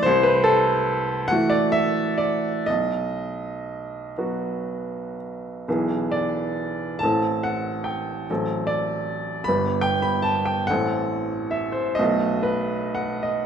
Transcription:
<<
  \new Staff \with { instrumentName = "Grand piano" } { \time 6/8 \key b \phrygian \tempo 4. = 46 c''16 b'16 a'4 fis''16 d''16 e''8 d''8 | dis''2~ dis''8 r8 | r8 d''4 a''8 fis''8 g''8 | r8 d''4 b''8 g''16 b''16 a''16 g''16 |
fis''4 e''16 c''16 dis''8 b'8 fis''16 dis''16 | }
  \new Staff \with { instrumentName = "Grand piano" } { \time 6/8 \key b \phrygian c,4. <e a fis'>4. | b,,4. <fis b fis'>4. | <b,, e b gis'>4. <a,, e c' a'>4. | <a,, fis c' a'>4. <g,, g b b'>4. |
<a,, e c' a'>4. <b,, a b fis'>4. | }
>>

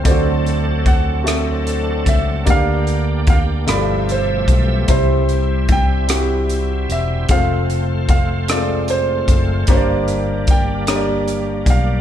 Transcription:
<<
  \new Staff \with { instrumentName = "Grand piano" } { \time 6/8 \key g \dorian \tempo 4. = 50 c''4 fis''4. e''8 | f''4 f''8 d''8 c''4 | c''4 g''4. e''8 | f''4 f''8 d''8 c''4 |
c''4 g''4. f''8 | }
  \new Staff \with { instrumentName = "Grand piano" } { \time 6/8 \key g \dorian <c' f' fis' a' d''>4~ <c' f' fis' a' d''>16 r16 <c' fis' a' e''>4~ <c' fis' a' e''>16 r16 | <bes d' g' d''>4~ <bes d' g' d''>16 r16 <a e' f' b''>4~ <a e' f' b''>16 r16 | <g c' e' c''>4~ <g c' e' c''>16 r16 <g c' e' ges' g'>4~ <g c' e' ges' g'>16 r16 | <aes a c' f' c''>4~ <aes a c' f' c''>16 r16 <aes a c' f' d''>4~ <aes a c' f' d''>16 r16 |
<bes d' g' des'' d''>4~ <bes d' g' des'' d''>16 r16 <bes d' g' des'' d''>4~ <bes d' g' des'' d''>16 r16 | }
  \new Staff \with { instrumentName = "Grand piano" } { \clef bass \time 6/8 \key g \dorian d4. r4. | d4. g,4. | c4. r4. | r2. |
g,4. r4. | }
  \new Staff \with { instrumentName = "Tonewheel organ" } { \time 6/8 \key g \dorian d'2.~ | d'4. e''4. | c'2.~ | c'2. |
bes2. | }
  \new Staff \with { instrumentName = "Tonewheel organ" } { \time 6/8 \key g \dorian <fis a c' a'>2. | <bes g'>4. <b, f a g'>4. | e'2. | <a f'>2. |
<g d'>2. | }
  \new Staff \with { instrumentName = "Fingered electric bass" } { \clef bass \time 6/8 \key g \dorian d,2~ d,8 des,8 | d,4. g,,4 b,,8 | c,2~ c,8 e,,8 | f,,2~ f,,8 ges,,8 |
g,,2~ g,,8 b,,8 | }
  \new DrumStaff \with { instrumentName = "Drums" } \drummode { \time 6/8 <hh bd>8 hh8 <hh bd>8 <hh ss>8 hh8 <hh bd>8 | <hh bd>8 hh8 <hh bd>8 <hh ss>8 hh8 <hh bd>8 | <hh bd>8 hh8 <hh bd>8 <hh ss>8 hh8 hh8 | <hh bd>8 hh8 <hh bd>8 <hh ss>8 hh8 <hh bd>8 |
<hh bd>8 hh8 <hh bd>8 <hh ss>8 hh8 <hh bd>8 | }
>>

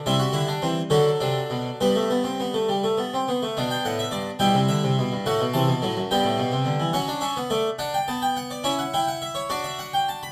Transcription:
<<
  \new Staff \with { instrumentName = "Harpsichord" } { \time 6/8 \key g \major \tempo 4. = 70 << { e''4. a'4. | b'2~ b'8 r8 | r16 g''16 fis''16 e''16 d''8 g''8 e''4 | fis''8 a''4 g''4. |
fis''8 e''8 d''8 fis''16 g''16 a''16 g''16 fis''16 d''16 | e''16 fis''16 g''16 fis''16 e''16 cis''16 d''16 e''16 fis''16 g''16 a''16 b''16 | } \\ { e'16 fis'16 e'16 d'16 c'8 fis'8 d'4 | b2~ b8 r8 | d'4. e'4. | fis'4. b4. |
cis'4. d'4. | e'4. fis'4. | } >> }
  \new Staff \with { instrumentName = "Harpsichord" } { \clef bass \time 6/8 \key g \major << { g4. fis4. | g16 a16 b16 c'16 b16 a16 g16 a16 b16 c'16 b16 a16 | b4. g4. | a8 e8 fis8 g4. |
fis16 d'16 cis'16 b16 a8 r8 b4 | cis'8 e'4 d'4. | } \\ { c8 d8 e8 d8 c8 b,8 | g,2~ g,8 r8 | b,8 a,8 g,8 b,16 c16 d16 c16 b,16 g,16 | a,16 b,16 c16 b,16 a,16 fis,16 g,16 a,16 b,16 c16 d16 e16 |
r2. | r2. | } >> }
>>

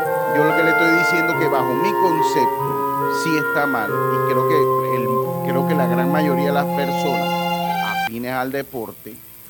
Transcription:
<<
  \new Staff \with { instrumentName = "Flute" } { \time 6/8 \key f \minor \tempo 4. = 45 a''4. bes''4. | ces'''4 r8 c'''4. | aes''2~ aes''8 r8 | }
  \new Staff \with { instrumentName = "Violin section" } { \time 6/8 \key f \minor r2. | r2. | r4. f''4 g''8 | }
  \new Staff \with { instrumentName = "Clarinet" } { \time 6/8 \key f \minor c''8 f''4 f'4 g'8 | aes'8 bes'4 aes'8 g'8 r8 | f'4. r4. | }
  \new Staff \with { instrumentName = "Harp" } { \time 6/8 \key f \minor <ees c''>8 a8 <f' c''>8 des8 bes8 <f' des''>8 | des8 ces'8 <f' des''>8 c8 bes8 <e' des''>8 | f8 aes'8 c''8 des''8 c''8 aes'8 | }
  \new Staff \with { instrumentName = "Bassoon" } { \clef bass \time 6/8 \key f \minor ees4. des4.~ | des4 r8 c4. | f2~ f8 r8 | }
>>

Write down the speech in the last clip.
yo lo que le estoy diciendo que bajo mi concepto sí está mal y creo que el, creo que la gran mayoría de las personas afines al deporte